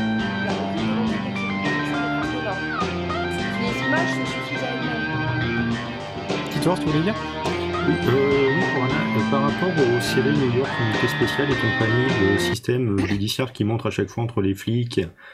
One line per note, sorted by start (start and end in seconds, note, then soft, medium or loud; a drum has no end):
0.00 0.16 A1 medium
0.00 0.18 A2 loud
0.00 12.54 G3 medium
0.00 12.54 D4 medium
0.00 12.54 G4 medium
0.00 12.54 A#4 medium
0.00 0.47 G5 medium
0.19 0.74 G1 medium
0.19 0.77 G2 loud
0.19 kick loud
0.19 closed hi-hat medium
0.48 snare loud
0.48 closed hi-hat medium
0.48 high conga medium
0.77 1.05 A1 medium
0.77 1.06 A2 loud
0.77 kick loud
0.77 closed hi-hat medium
0.77 low conga medium
0.92 high conga medium
1.07 1.61 G1 loud
1.07 1.64 G2 loud
1.07 kick loud
1.07 closed hi-hat medium
1.22 low conga medium
1.36 1.50 D6 loud
1.36 closed hi-hat medium
1.50 1.65 C6 medium
1.50 high conga medium
1.64 2.19 D2 loud
1.64 2.23 D3 loud
1.64 1.79 A#5 loud
1.64 snare loud
1.64 closed hi-hat medium
1.79 1.93 G5 medium
1.93 2.22 F5 medium
1.93 closed hi-hat medium
1.93 high conga medium
1.93 low conga medium
2.23 2.77 D#2 loud
2.23 2.80 D#3 loud
2.23 2.79 G5 medium
2.23 kick loud
2.23 closed hi-hat medium
2.52 closed hi-hat medium
2.80 3.35 F2 medium
2.80 3.38 F3 loud
2.80 snare loud
2.80 closed hi-hat medium
2.80 high conga medium
3.09 3.24 F5 medium
3.09 closed hi-hat medium
3.09 low conga medium
3.24 3.53 G5 loud
3.24 high conga medium
3.38 3.65 G1 loud
3.38 3.67 G2 loud
3.38 kick loud
3.38 closed hi-hat loud
3.54 3.82 C6 medium
3.67 4.22 C2 medium
3.67 4.25 C3 loud
3.67 kick loud
3.67 closed hi-hat medium
3.82 4.10 A#5 medium
3.82 high conga medium
3.96 snare loud
3.96 closed hi-hat loud
4.13 4.54 C6 medium
4.25 4.80 C2 medium
4.25 4.82 C3 loud
4.25 kick loud
4.25 closed hi-hat medium
4.25 low conga medium
4.55 5.68 G5 loud
4.55 snare medium
4.83 5.38 D#2 medium
4.83 5.40 D#3 medium
4.83 high tom medium
5.13 mid tom medium
5.13 high conga medium
5.28 mid tom medium
5.28 high conga medium
5.42 5.69 A#1 medium
5.42 5.70 A#2 loud
5.42 floor tom medium
5.42 low conga medium
5.57 floor tom medium
5.57 high conga medium
5.71 6.25 G1 medium
5.71 6.28 G2 loud
5.71 kick loud
5.71 closed hi-hat medium
5.86 low conga medium
6.00 closed hi-hat medium
6.15 snare soft
6.15 high conga medium
6.28 6.83 D2 medium
6.28 6.87 D3 loud
6.28 snare loud
6.28 closed hi-hat medium
6.58 closed hi-hat medium
6.58 high conga medium
6.58 low conga medium
6.86 7.41 D#2 medium
6.86 7.45 D#3 loud
6.86 kick loud
6.86 closed hi-hat medium
7.16 closed hi-hat medium
7.44 7.99 F2 medium
7.44 8.03 F3 loud
7.44 snare loud
7.44 closed hi-hat medium
7.44 high conga medium
7.73 7.88 F5 loud
7.73 closed hi-hat medium
7.73 low conga medium
7.87 8.17 G5 medium
7.87 snare soft
7.87 high conga medium
8.02 8.30 G1 medium
8.02 8.32 G2 loud
8.02 kick loud
8.02 closed hi-hat medium
8.16 8.46 C6 loud
8.16 low conga medium
8.31 8.86 C2 medium
8.31 8.90 C3 loud
8.31 kick loud
8.31 closed hi-hat medium
8.46 8.75 A#5 medium
8.46 high conga medium
8.61 snare loud
8.61 closed hi-hat medium
8.76 9.18 C6 loud
8.89 9.44 A1 medium
8.89 9.47 A2 loud
8.89 kick loud
8.89 closed hi-hat medium
8.89 low conga medium
9.06 snare soft
9.19 10.32 G5 loud
9.19 closed hi-hat medium
9.48 10.02 G1 medium
9.48 10.06 G2 loud
9.48 kick loud
9.48 closed hi-hat medium
9.77 snare loud
9.77 closed hi-hat medium
9.77 high conga medium
10.06 10.33 A1 medium
10.06 10.34 A2 loud
10.06 kick loud
10.06 closed hi-hat medium
10.06 low conga medium
10.21 high conga medium
10.35 10.89 G1 medium
10.35 10.93 G2 loud
10.35 kick loud
10.35 closed hi-hat medium
10.49 low conga medium
10.64 10.92 G5 loud
10.64 10.93 A#5 loud
10.64 closed hi-hat medium
10.79 snare soft
10.79 high conga medium
10.93 11.47 D2 medium
10.93 11.50 D3 loud
10.93 11.20 G5 medium
10.93 11.22 A#5 medium
10.93 snare loud
10.93 closed hi-hat medium
11.22 11.50 G5 medium
11.22 11.51 A#5 medium
11.22 closed hi-hat medium
11.22 high conga medium
11.22 low conga medium
11.51 12.05 D#2 loud
11.51 12.08 D#3 loud
11.51 11.79 G5 medium
11.51 11.79 C6 loud
11.51 kick loud
11.51 closed hi-hat medium
11.80 12.07 G5 medium
11.80 12.08 C6 medium
11.80 closed hi-hat medium
12.08 12.54 F2 loud
12.08 12.54 F3 loud
12.08 12.36 G5 medium
12.08 12.37 C6 medium
12.08 snare loud
12.08 closed hi-hat medium
12.08 high conga medium
12.37 12.54 A#5 medium
12.37 12.54 D6 loud
12.37 closed hi-hat medium
12.37 low conga medium